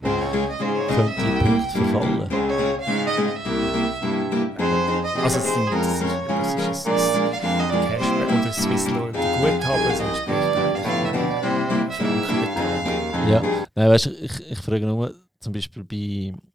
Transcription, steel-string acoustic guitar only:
X:1
M:4/4
L:1/8
Q:"Swing" 1/4=211
K:Fm
V:1 name="Steel-string acoustic guitar"
[D,A,CFA] z [D,A,CFA] z [D,A,CFA] z [D,A,CFA] z | [C,G,B,=EG] z [C,G,B,EG] z [C,G,B,EG] z [C,G,B,EG] z | [D,A,CFA] z [D,A,CFA] z [D,A,CFA] z [D,A,CFA] z | [C,G,B,=EG] z [C,G,B,EG] z [C,G,B,EG] z [C,G,B,EG] z |
[F,CEA] z [F,CEA] z [F,CEA] z [F,CEA] z | [F,A,DFB] z [F,A,DFB] z [F,A,DFB] z [F,A,DFB] z | [F,A,=DFB] z [F,A,DFB] z [F,A,DFB] z [F,A,DFB] z | [C,G,B,=EG] z [C,G,B,EG] z [C,G,B,EG] z [C,G,B,EG] z |
[F,CEA] z [F,CEA] z [F,CEA] z [F,CEA] z | [=D,F,=B,=DG] z [D,F,B,DG] z [D,F,B,DG] z [D,F,B,DG] z | [C,G,B,=EG] z [C,G,B,EG] z [C,G,B,EG] z [C,G,B,EG] z | [F,CEA] z [F,CEA] z [F,CEA] z [F,CEA] z |]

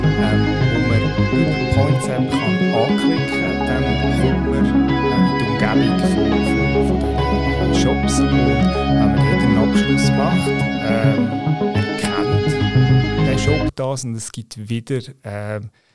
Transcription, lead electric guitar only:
X:1
M:4/4
L:1/16
Q:1/4=105
K:C#m
V:1 name="Lead electric guitar"
G4 ^B4 B6 z2 | c4 B2 c8 z2 | z2 B6 d3- d/2 d/2 c3 z | z2 B4 c2 d2 c2 d3 z |
B4 c4 c6 z2 | z2 A2 G4 G4 ^B3 z |]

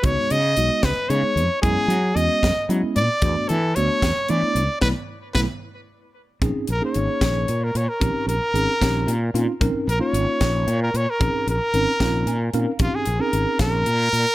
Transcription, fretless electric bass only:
X:1
M:6/8
L:1/16
Q:3/8=75
K:C#phr
V:1 name="Fretless electric bass" clef=bass
C,, z C,2 B,,, z C,, z C, z ^E,, z | F,, z F,2 E,, z F,, z F, z ^A,, z | E,, z E,2 D,, z E,, z E, z C,, z | B,,,2 z2 B,,,2 z6 |
[K:Bbdor] B,,, z B,,, z A,,, z B,,,2 B,,2 B,, z | B,,, z B,,, z A,,, z B,,,2 B,,2 B,, z | B,,, z B,,, z A,,, z B,,,2 B,,2 B,, z | B,,, z B,,, z A,,, z B,,,2 B,,2 B,, z |
B,,, z B,,, z A,,, z B,,,2 B,,2 B,, z |]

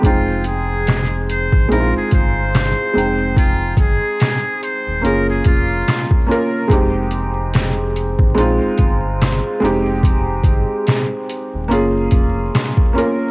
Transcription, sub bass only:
X:1
M:4/4
L:1/16
Q:"Swing 16ths" 1/4=72
K:Fm
V:1 name="Sub bass" clef=bass
F,,,6- F,,, A,,, B,,, G,,, G,,,3 z F,,,2- | F,,,2 G,,, z4 E,,, _G,,,2 F,,,2 z4 | F,,,6- F,,, A,,, B,,, G,,, G,,,3 z F,,,2- | F,,,2 G,,, z4 E,,, _G,,,2 F,,,2 z4 |]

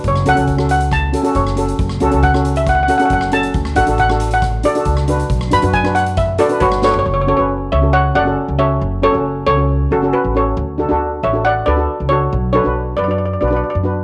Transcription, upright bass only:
X:1
M:4/4
L:1/16
Q:1/4=137
K:F#m
V:1 name="Upright bass" clef=bass
F,,,2 C,, C,,8 z F,,,4 | F,,,2 C,, C,,8 z F,,,4 | D,,2 A,,, A,,,8 z C,,4 | B,,,2 F,, F,,8 z =G,,,4 |
F,,,3 F,,,3 C,,4 F,,,2 z C,,3 | F,,,3 F,,,3 C,,4 F,,,2 z A,,,3 | D,,3 D,,3 A,,,4 D,,2 z C,,3 | B,,,3 B,,,3 F,,4 B,,,2 z F,,3 |]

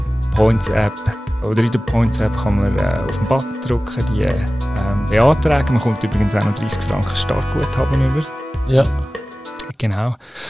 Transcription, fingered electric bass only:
X:1
M:4/4
L:1/16
Q:"Swing 16ths" 1/4=99
K:F#phr
V:1 name="Fingered electric bass" clef=bass
B,,,3 F,,, F,,, z6 z B,,,4 | B,,,3 F,,, F,,, z4 z B,,,6 | F,,,3 C,, C,, z6 z F,,,4 | F,,,3 C,, C,, z4 z C,, z4 z |]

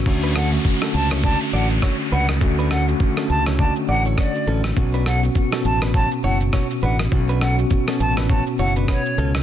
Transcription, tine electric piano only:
X:1
M:4/4
L:1/16
Q:"Swing 16ths" 1/4=102
K:D
V:1 name="Tine electric piano"
[D,A,CF]2 z [D,A,CF]2 [A,CDF]6 z4 z | [D,A,CF]2 z [D,A,CF]2 [A,CDF]6 z4 z | [B,,B,CF]2 z [B,,B,CF]2 [B,,B,CF]6 z4 z | [B,,B,CF]2 z [B,,B,CF]2 [B,,B,CF]6 z4 z |]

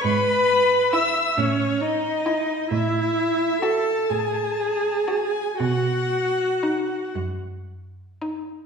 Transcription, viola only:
X:1
M:6/8
L:1/8
Q:3/8=42
K:Bmix
V:1 name="Viola"
B2 e C D2 | E2 A G3 | F3 z3 |]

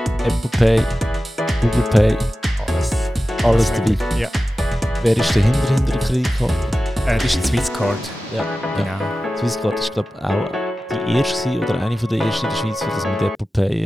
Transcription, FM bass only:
X:1
M:4/4
L:1/16
Q:"Swing 16ths" 1/4=126
K:Emix
V:1 name="FM bass" clef=bass
B,,, z A,,, z3 E,,, E,,, B,,, z4 D,,, A,,, z | z2 E,,, z3 E,, A,,, z2 F,,, z2 F,,, E,,, z | B,,, z A,,, z3 E,,, E,,, B,,, z4 D,,, A,,, z | z2 E,,, z3 E,, A,,, z2 F,,,3 F,, C,, F,,, |
z16 | z16 | z16 |]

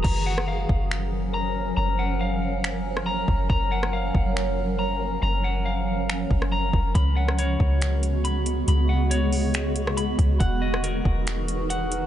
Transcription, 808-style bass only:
X:1
M:4/4
L:1/8
Q:1/4=139
K:F#
V:1 name="808-style bass" clef=bass
F,,,3 F,,,4- F,,, | F,,,6- F,,, F,,, | F,,,3 F,,,4- F,,, | F,,,4- F,,, F,,,2 E,,, |
C,,3 C,,4- C,, | C,,6- C,, C,, | =E,,,3 E,,,4- E,,, |]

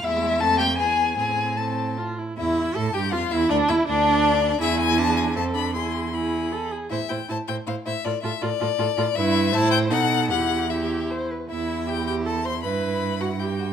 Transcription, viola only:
X:1
M:3/4
L:1/8
Q:1/4=158
K:Am
V:1 name="Viola"
^G,2 A,2 B,2 | C2 C2 F E | E2 A G F E | D E D4 |
E2 D2 C D | E2 E2 A ^G | E E E E E E | F F F F F F |
[K:Em] E2 E2 ^D2 | E2 E3 z | E2 G G A c | B3 F G2 |]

